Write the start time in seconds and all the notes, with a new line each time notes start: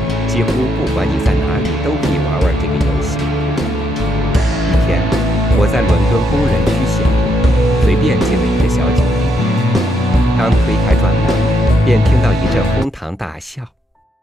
Already playing: A2 E3 A3 C#4 C#5 G#5 C#6
0.09 A1 A3 C#4 E4, ride
0.13 E3
0.48 A1 A2 E3 A3 C#4 E4 A4, snare, ride, tambourine
0.86 C#2 A3 C#4 E4, ride, tambourine
1.09 tambourine
1.26 D2 D3 F3 A3 D4 F4 A4 F5 D6, kick, ride
1.47 tambourine
1.64 D2 F3 A3 D4 F4, ride, tambourine
1.85 tambourine
2.03 D2 D3 A3 D4 F4, snare, ride, tambourine
2.24 tambourine
2.41 D2 A3, kick, ride, tambourine
2.62 tambourine
2.80 D2 D3 F3 A3, kick, ride, tambourine
2.85 D4
3.19 D2 F3 D4 F4, ride, tambourine
3.23 A3
3.40 tambourine
3.57 D2 D3 A3 A4, snare, ride, tambourine
3.62 D4 F4
3.79 tambourine
3.96 G#1 D4 F4, ride, tambourine
4.01 A3
4.34 A1 A2 E3 A3 C#4 E5 A5 C#6, kick, crash, tambourine
4.39 A4 B4
4.56 tambourine
4.73 A1 B3, kick, tambourine
4.94 E3 A3 C#4 A4
5.12 A1 A2 E3 E5, snare, open hi-hat, tambourine
5.16 E3 A3 C#4 A4
5.35 E3 A3 C#4 A4
5.51 A2 B3 C#5, muted overdriven electric guitar stroke, kick, tambourine
5.55 E3 A3
5.71 A3 C#4 A4, muted distorted electric guitar stroke, tambourine
5.88 A1 C#4, kick, open hi-hat, tambourine
5.93 B4
6.11 A3 C#4 A4
6.28 E1 A2 E3 A3 C#4 A4 C#5, tambourine
6.48 muted distorted electric guitar stroke, tambourine
6.66 A1 A2 E3 A3 C#4 A4, snare, open hi-hat, tambourine
6.71 E3 A3
6.86 A3 C#4 A4
7.05 A1 A2 E3 A3 C#4 C#5, kick, tambourine
7.09 A4
7.26 E3 A3 C#4 A4
7.43 B1 B2 F#3 B3 B4 D6, kick, open hi-hat, tambourine
7.48 D4 F#4
7.65 tambourine
7.82 A2 A3 A4, kick, tambourine
8.03 F#3 B3 D4 F#4
8.21 B1 B2 F#3 B3 D4 A4, snare, open hi-hat, tambourine
8.26 F#4
8.41 F#3 B3 D4 F#4, tambourine
8.46 B3
8.60 B1 B2 F#3 A3, muted overdriven electric guitar stroke, kick, tambourine
8.65 B3
8.79 D4 F#4, muted distorted electric guitar stroke, tambourine
8.84 B3
8.97 B1 D4, kick, open hi-hat, tambourine
9.19 B3 D4 F#4
9.37 A2 B2 F#3 B3 D4, tambourine
9.42 F#4
9.57 muted distorted electric guitar stroke, tambourine
9.75 F#2 B2 F#3 B3 D4, snare, open hi-hat, tambourine
9.79 F#4
9.97 B3 D4 F#4
10.14 B2 F#3, kick, tambourine
10.18 B3 D4 F#4
10.36 F#3 B3 D4 F#4
10.51 A1 A2 E3 B4 C#5 C#6, kick, open hi-hat
10.55 E3 A3 C#4 A4, tambourine
10.73 tambourine
10.90 A1 B3, kick, tambourine
11.12 E3 A3 C#4 A4
11.28 A1 A2 E3 A3, snare, open hi-hat, tambourine
11.32 C#4 A4
11.50 E3 A3 C#4 A4, tambourine
11.67 A2 E3 B3 E5, muted overdriven electric guitar stroke, kick, tambourine
11.72 A3
11.88 A3 C#4 A4, muted distorted electric guitar stroke, tambourine
12.05 A1 C#4, kick, open hi-hat, tambourine
12.27 A3 C#4 A4
12.45 E1 A2 E3, snare
12.49 A3 C#4 A4
12.64 muted distorted electric guitar stroke, tambourine
12.82 A1, snare, open hi-hat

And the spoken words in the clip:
几乎不管你在哪里，都可以玩玩这个游戏。一天，我在伦敦工人区闲逛，随便进了一个小酒店，刚推开转门，便听到一阵哄堂大笑。